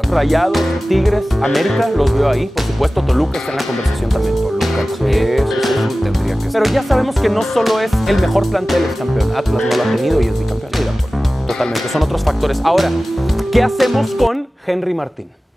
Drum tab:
HH |x-x-x-x-x-x-x-x-|x-x-x-x-x-x-x-x-|xxx-x-x-x-x-x-x-|xxx-x-x-x-x-x-ox|
CP |----x-------x---|----x-------x---|----x-------x---|----x-------x---|
SD |----o-------o---|----o-------o---|----o-------o---|----o-------o---|
BD |o-------o-o-----|o-----o-o-----o-|o-------o-o-----|o-----o-o-----o-|

HH |xxx-x-x-x-x-x-xx|xxx-x-x-x-x-x-x-|xxx-x-x-x-x-x-xx|
CP |----x-------x---|----x-------x---|----x-------x---|
SD |----o-------o---|----o-------o---|----o-------o---|
BD |o-------o-o-----|o-----o-o-----o-|o-------o-o-----|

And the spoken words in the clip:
Rayados, Tigres, América, los veo ahí. Por supuesto, Toluca está en la conversación también. Toluca también. Sí, Cruz sí. Azul tendría que Pero estar. ya sabemos que no solo es el mejor plantel es campeón. Atlas no lo ha tenido y es bicampeón. Sí, de acuerdo. Totalmente, son otros factores. Ahora, ¿qué hacemos con Henry Martín?